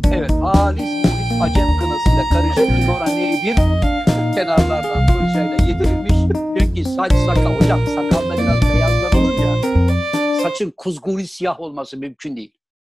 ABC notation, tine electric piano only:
X:1
M:7/4
L:1/8
Q:1/4=119
K:Bb
V:1 name="Tine electric piano"
D E D D2 B, D F E D C2 D2 | E D E2 F _A F E2 E E E2 C | D E D D2 B, D F E D C2 D2 |]